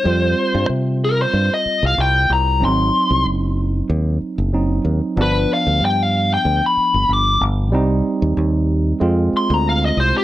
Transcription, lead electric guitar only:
X:1
M:4/4
L:1/16
Q:"Swing 16ths" 1/4=94
K:Cm
V:1 name="Lead electric guitar"
c4 z2 B c2 e2 f g2 b2 | c'4 z12 | =B2 f2 g f2 g2 =b3 d'2 z2 | z8 z2 c' b f e c G |]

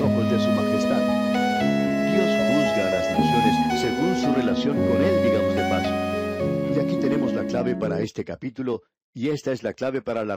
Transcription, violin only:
X:1
M:3/4
L:1/8
Q:1/4=113
K:C#m
V:1 name="Violin"
d4- d f | e6 | g2 f2 d z | c3 f d2 |
c4 z2 |]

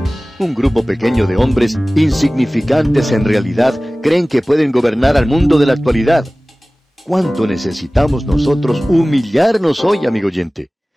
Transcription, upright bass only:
X:1
M:4/4
L:1/8
Q:"Swing" 1/4=164
K:Eblyd
V:1 name="Upright bass" clef=bass
z3 B,,3 G,, B,, | A,, G,,2 E,3 B,, D, | C, B,,2 z4 z | z3 B,, C, D,3 |
C, z6 z | z3 _C, =C, D,3 | C, z6 z |]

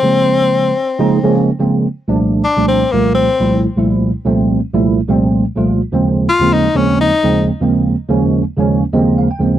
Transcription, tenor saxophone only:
X:1
M:4/4
L:1/8
Q:"Swing 16ths" 1/4=125
K:Cphr
V:1 name="Tenor saxophone"
C6 z2 | z2 =D C B, C2 z | z8 | z2 F E D E2 z |
z8 |]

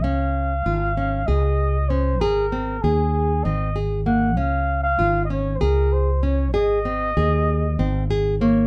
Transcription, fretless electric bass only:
X:1
M:7/8
L:1/8
Q:1/4=97
K:Db
V:1 name="Fretless electric bass" clef=bass
D,,2 A,,,2 D,,3 | A,,,2 E,,2 A,,,3 | D,,2 A,,,2 D,,3 | A,,,2 E,,2 A,,,3 |]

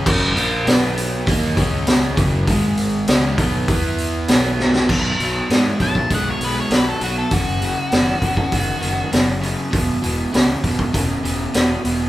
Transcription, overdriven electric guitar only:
X:1
M:4/4
L:1/8
Q:1/4=99
K:B
V:1 name="Overdriven electric guitar" clef=bass
[F,,C,F,] [A,,^E,A,] [B,,F,B,]2 [D,A,D] [C,G,C]2 [F,,C,F,] | [G,,D,G,]2 [C,G,C] [B,,F,B,] [E,B,E]2 [B,,F,B,]2 | [B,,F,] [B,,F,] [B,,G,] [B,,F,] [B,,G,] [B,,G,] [B,,F,] [B,,F,] | [F,,C,] [F,,C,] [F,,D,] [F,,C,] [F,,D,] [F,,D,] [F,,C,] [F,,C,] |
[E,,B,,] [E,,B,,] [E,,C,] [E,,B,,] [E,,C,] [E,,C,] [E,,B,,] [E,,B,,] |]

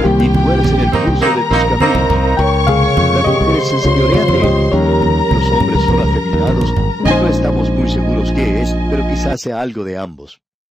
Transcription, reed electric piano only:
X:1
M:4/4
L:1/8
Q:1/4=103
K:Bbdor
V:1 name="Reed electric piano"
G6 z2 | [Bg] [Af]2 [Ge]2 [Fd] [Fd] [Ge] | [Gd]6 z2 | [A,DEc]8 |]
V:2 name="Reed electric piano" clef=bass
[E,G,B,] z6 z | z [C,D,A,]4 [D,A,C] z2 | [F,G,D]3 [F,G,D] z4 | z8 |]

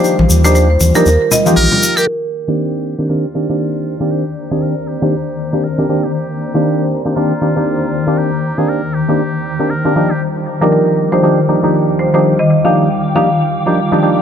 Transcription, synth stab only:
X:1
M:4/4
L:1/16
Q:"Swing 16ths" 1/4=118
K:Cm
V:1 name="Synth stab"
[F,B,DEG] z2 [F,B,DEG]2 z2 [F,B,DEG] z3 [F,B,EFG]4- [F,B,EFG] | z3 [E,B,CDG]4 [E,B,CDG] [E,B,CDG] z [E,B,CDG] [E,B,CDG]4 [E,B,CDG]- | [E,B,CDG] z2 [E,B,CDG]2 z2 [E,B,CDG] z3 [E,B,CDG] z [E,B,CDG] [E,B,CDG] z | z3 [E,B,CDG]4 [E,B,CDG] [E,B,CDG] z [E,B,CDG] [E,B,CDG]4 [E,B,CDG]- |
[E,B,CDG] z2 [E,B,CDG]2 z2 [E,B,CDG] z3 [E,B,CDG] z [E,B,CDG] [F,B,DEG] z | z3 [F,B,DEG]4 [F,B,DEG] [F,B,DEG] z [F,B,DEG] [F,B,DEG]4 [F,B,DEG]- | [F,B,DEG] z2 [F,B,DEG]2 z2 [F,B,DEG] z3 [F,B,DEG] z [F,B,DEG] [F,B,DEG] z |]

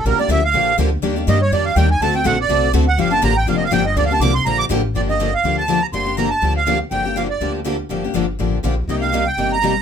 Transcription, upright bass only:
X:1
M:4/4
L:1/8
Q:"Swing" 1/4=244
K:Gm
V:1 name="Upright bass" clef=bass
B,,, z D,,2 B,,,2 D,,2 | E,,2 G,,2 F,,2 E,,2 | D,,2 B,,,2 C,,2 D,,2 | G,,,2 A,,,2 F,,,2 G,,,2 |
D,,2 C,,2 B,,,2 A,,,2 | G,,,4 D,,4 | G,,,4 D,,4 | G,,,4 D,,4 |
G,,,2 G,,,2 A,,,2 B,,,2 | C,,4 G,,,4 |]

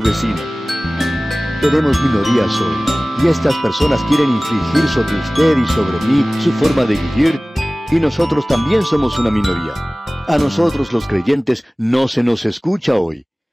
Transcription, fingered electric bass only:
X:1
M:6/8
L:1/16
Q:3/8=64
K:C
V:1 name="Fingered electric bass" clef=bass
A,,,2 z3 E,,2 A,,,3 E,,2- | E,,2 A,, A,,3 B,,, z E,,2 z2 | A,,,2 z3 E,,2 A,,,3 E,,2- | E,,2 A,, A,,3 B,,, z ^F,,,2 z2 |
G,,, z G,,,2 D,, z G,,,2 z F,,,3 | G,,, z F,,, z F,,, z G,,2 G,,, z G,,, z |]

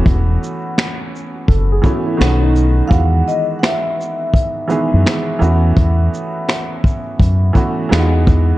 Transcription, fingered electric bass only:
X:1
M:4/4
L:1/16
Q:"Swing 16ths" 1/4=84
K:Bmix
V:1 name="Fingered electric bass" clef=bass
E,,,2 z6 F,,,2 z2 B,,,4 | E,,2 z8 z F,, z2 E,,2 | E,,2 z6 F,,2 z2 E,,4 |]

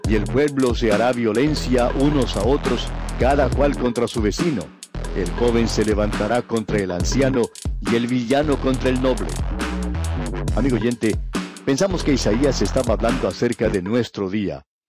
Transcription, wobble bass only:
X:1
M:4/4
L:1/16
Q:"Swing 16ths" 1/4=138
K:Ephr
V:1 name="Wobble bass" clef=bass
E,,,3 z12 z | z16 | E,,,3 z12 z | z12 z G,,, z2 |
E,,,3 z12 z | z6 z B,,,4 z2 G,,,3 | E,,,3 z12 z | z12 z G,,, z2 |]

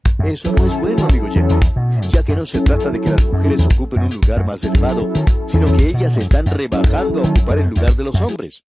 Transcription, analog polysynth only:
X:1
M:4/4
L:1/16
Q:"Swing 16ths" 1/4=115
K:F#dor
V:1 name="Analog polysynth"
z3 [F,CEA]3 [F,CEA]4 [F,CEA]2 z4 | z3 [F,CEA]3 [F,CEA]4 [F,CEA]2 z4 | z3 [F,CEA]3 [F,CEA]4 [F,CEA]2 z4 | z3 [F,CEA]3 [F,EA]4 z4 z [F,CEG] |]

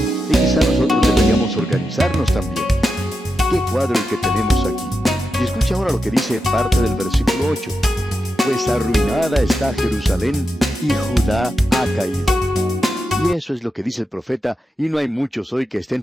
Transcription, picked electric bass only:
X:1
M:4/4
L:1/16
Q:1/4=108
K:F#
V:1 name="Picked electric bass" clef=bass
z2 B,,,2 B,,,2 z B,,, F,,,2 z6 | F,,,2 z F,,, z F,, z F,,, z F,,, F,,2 z2 =G,,,2 | F,,, z2 G,,, F,,,2 F,,,2 B,,,2 B,,,2 z2 =G,,,2 | F,,,2 z F,,, z F,, z F,,, z F,,, F,,2 z2 =D,,2 |
C,, z2 D,, C,,2 C,,2 E,,2 E,,2 C,, z =G,,,2 | F,,,2 z F,,, z F,, z F,,, z F,,, F,,2 z2 =G,,,2 |]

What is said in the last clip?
Y quizá nosotros deberíamos organizarnos también. Qué cuadro el que tenemos aquí. Y escucha ahora lo que dice parte del versículo ocho. Pues arruinada está Jerusalén y Judá ha caído. Y eso es lo que dice el profeta, y no hay muchos hoy que estén